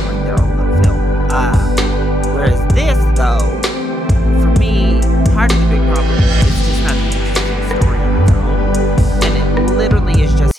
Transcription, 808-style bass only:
0.00 0.33 G1 loud
0.37 0.74 G1 loud
0.72 0.83 G2 loud
0.84 1.51 G1 loud
1.54 2.43 G1 medium
2.47 2.69 G1 loud
2.70 3.48 A1 loud
4.09 4.54 A1 loud
4.56 5.23 A1 loud
5.26 6.15 A1 loud
6.19 6.41 A1 loud
6.42 7.78 G1 loud
7.81 8.18 G1 loud
8.17 8.28 G2 loud
8.28 8.95 G1 loud
8.98 9.87 G1 loud
9.91 10.13 G1 loud
10.14 10.51 A1 loud

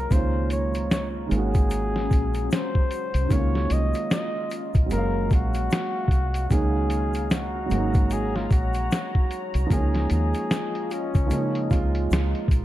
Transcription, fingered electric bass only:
0.11 1.27 C#2 medium
1.31 2.07 G#1 loud
2.11 2.48 A#1 medium
3.14 3.30 C2 medium
3.31 3.68 C#2 loud
3.71 3.92 C2 medium
4.75 4.90 A#1 medium
4.92 5.28 F#1 loud
5.31 5.68 A#1 medium
6.08 6.46 C2 medium
6.51 7.73 C#2 loud
7.71 8.47 G#1 loud
8.51 8.88 A#1 medium
9.55 9.70 C2 medium
9.71 10.08 C#2 loud
10.11 10.33 D#2 medium
11.15 11.30 C#2 medium
11.32 11.68 C#3 loud
11.71 12.08 C#2 medium
12.11 12.33 C#2 medium
12.48 12.64 A#1 medium

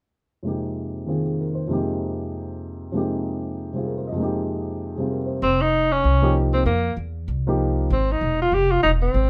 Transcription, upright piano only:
0.43 1.66 F2 soft
0.43 1.68 C3 soft
0.43 1.68 G#3 soft
0.43 1.06 A#3 soft
0.47 1.70 D#4 soft
0.47 1.71 G4 soft
1.06 1.69 D#3 soft
1.06 1.69 A#3 soft
1.06 1.70 C4 soft
1.06 1.70 F4 soft
1.06 1.22 G#4 soft
1.23 1.45 G#4 soft
1.40 1.62 A#4 soft
1.55 1.76 C5 soft
1.68 2.90 F2 soft
1.68 2.92 C3 soft
1.68 2.93 G#3 soft
1.68 2.94 A#3 soft
1.72 2.95 D#4 soft
1.72 2.95 G4 medium
2.92 4.11 F2 soft
2.92 3.72 C3 soft
2.92 4.15 G#3 soft
2.92 4.17 A#3 soft
2.96 4.19 D#4 soft
2.96 4.20 G4 soft
3.73 4.13 C3 soft
3.73 4.18 G3 soft
3.73 4.18 C4 soft
3.73 4.19 F4 soft
3.73 3.92 G#4 soft
3.86 4.04 A#4 soft
3.98 4.13 C5 soft
4.07 4.23 D#5 soft
4.12 5.39 F2 soft
4.12 4.96 C3 soft
4.16 5.41 G#3 soft
4.16 5.42 A#3 soft
4.21 5.44 D#4 soft
4.21 5.45 G4 medium
4.95 5.41 C3 soft
4.95 5.42 G3 soft
4.95 5.17 G#4 soft
5.00 5.42 C4 soft
5.00 5.43 F4 soft
5.11 5.34 A#4 soft
5.27 5.48 C5 soft
6.22 6.63 F3 medium
6.22 6.63 A#3 soft
6.22 6.64 D#4 medium
6.22 6.64 G4 medium
7.47 7.88 F3 medium
7.47 7.88 A#3 medium
7.47 7.88 D#4 medium
7.47 7.89 G4 medium

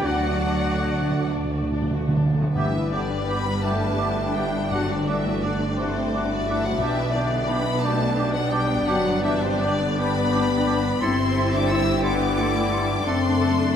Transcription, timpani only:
0.03 0.11 D3 soft
0.13 0.20 D3 soft
0.22 0.30 D3 soft
0.31 0.38 D3 soft
0.48 0.55 D3 soft
0.56 0.65 D3 soft
0.66 0.74 D3 soft
0.75 0.83 D3 soft
0.84 0.91 D3 soft
0.93 1.00 D3 soft
1.02 1.09 D3 soft
1.10 1.17 D3 medium
1.18 1.25 D3 medium
1.27 1.35 D3 medium
1.37 1.44 D3 soft
1.45 1.53 D3 medium
1.54 1.61 D3 medium
1.63 1.70 D3 medium
1.72 1.80 D3 medium
1.82 1.90 D3 medium
1.91 1.98 D3 medium
1.99 2.07 D3 medium
2.08 2.16 D3 medium
2.17 2.25 D3 medium
2.26 2.32 D3 medium
2.33 2.41 D3 medium
2.42 2.50 D3 medium
2.56 3.60 G2 medium
4.71 5.74 G2 medium

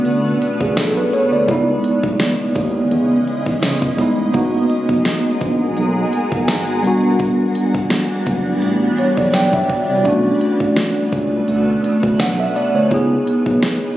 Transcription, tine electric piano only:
0.00 1.51 A3 medium
0.00 1.50 C#4 medium
0.00 1.50 D4 medium
0.00 1.50 F#4 loud
0.00 1.32 D5 medium
0.61 0.76 G#4 medium
0.78 0.96 A4 medium
0.97 1.12 B4 medium
1.13 1.31 C#5 medium
1.32 1.66 D5 medium
1.46 2.82 G#3 loud
1.46 2.83 B3 medium
1.46 2.84 D#4 medium
1.51 2.85 E4 loud
3.97 4.31 G#3 medium
3.97 4.32 B3 medium
3.97 4.33 D#4 medium
4.01 4.34 E4 medium
4.33 5.68 A#3 medium
4.33 5.69 B3 medium
4.33 5.70 D#4 medium
4.37 5.71 F#4 loud
6.82 8.18 G3 medium
6.82 8.19 B3 medium
6.82 8.20 D4 medium
6.87 8.21 F#4 loud
8.99 9.17 C#5 medium
9.18 9.34 D5 medium
9.35 9.53 G5 medium
9.54 9.88 E5 medium
9.90 10.23 D5 medium
10.04 11.40 A3 loud
10.04 11.40 C#4 medium
10.04 11.41 D4 medium
10.08 11.42 F#4 loud
12.20 12.38 F#5 medium
12.40 12.55 E5 medium
12.56 12.74 D5 medium
12.75 13.09 C#5 medium
12.89 13.96 B3 medium
12.89 13.96 D#4 medium
12.89 13.96 E4 medium
12.94 13.96 G#4 loud

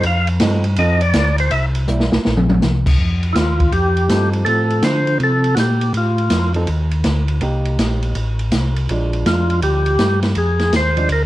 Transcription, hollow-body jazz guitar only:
0.42 0.63 F3 medium
0.42 0.63 C4 medium
0.42 0.64 D#4 medium
0.42 0.64 A4 medium
0.78 1.00 F3 medium
0.78 1.00 C4 medium
0.78 1.00 D#4 medium
0.78 1.00 A4 medium
1.88 2.10 G3 medium
1.88 2.11 A#3 medium
1.88 2.11 E4 medium
4.09 4.46 F3 soft
4.09 4.46 C4 medium
4.09 4.66 D#4 medium
4.09 4.47 A4 medium
4.47 5.50 F3 medium
4.47 5.50 C4 medium
4.47 5.50 A4 medium
6.55 6.66 F3 soft
6.55 6.67 C4 medium
6.55 6.67 D#4 medium
6.55 6.67 A4 medium
7.42 8.15 A#3 medium
7.42 8.16 D#4 medium
7.42 8.16 G4 medium
8.91 9.93 F3 soft
8.91 9.93 G#3 soft
8.91 9.93 D4 soft
10.97 11.08 F3 soft
10.97 11.09 G#3 medium
10.97 11.09 D4 medium

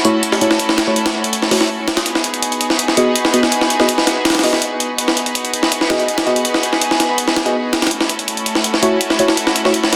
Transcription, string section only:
0.00 2.04 A3 medium
0.00 2.04 C#4 medium
0.00 2.04 E4 medium
0.00 2.03 F#4 medium
0.00 2.04 A4 medium
2.06 4.96 B3 medium
2.06 4.96 D#4 medium
2.06 4.96 F#4 medium
2.06 4.96 G#4 medium
2.06 4.96 B4 medium
4.99 7.89 B3 medium
4.99 7.89 D#4 medium
4.99 7.89 F#4 medium
4.99 7.89 G#4 medium
4.99 7.89 B4 medium
7.91 9.96 A3 medium
7.91 9.96 C#4 medium
7.91 9.96 E4 medium
7.91 9.96 F#4 medium
7.91 9.96 A4 medium

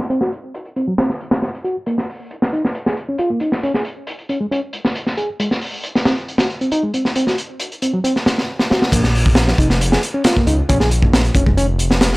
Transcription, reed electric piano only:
0.10 0.18 C4 medium
0.21 0.29 F#4 medium
0.76 0.85 C4 medium
0.87 0.92 F#3 medium
0.98 1.06 C4 medium
1.65 1.75 F#4 medium
1.87 1.95 A#3 medium
2.53 2.61 D#4 medium
2.86 2.94 G#4 medium
3.09 3.16 C#4 medium
3.19 3.29 F4 medium
3.30 3.38 A#3 medium
3.41 3.49 D#4 medium
3.63 3.71 C#4 medium
3.74 3.82 G#4 medium
4.29 4.38 C#4 medium
4.41 4.45 G#3 medium
4.51 4.60 C#4 medium
5.17 5.28 G#4 medium
5.39 5.48 G#3 medium
6.06 6.14 C4 medium
6.39 6.47 F#4 medium
6.61 6.69 C4 medium
6.72 6.82 D#4 loud
6.83 6.91 G#3 medium
6.94 7.02 C4 medium
7.16 7.24 C4 medium
7.27 7.35 F#4 medium
7.82 7.90 C4 medium
7.93 7.98 F#3 medium
8.04 8.12 C4 loud
8.70 8.81 F#4 medium
8.92 9.01 A#3 medium
9.59 9.67 D#4 medium
9.92 10.00 G#4 medium
10.14 10.22 C#4 medium
10.25 10.35 F4 loud
10.36 10.44 A#3 medium
10.47 10.55 D#4 medium
10.69 10.77 C#4 loud
10.80 10.88 G#4 medium
11.35 11.43 C#4 medium
11.46 11.51 G#3 medium
11.57 11.66 C#4 loud

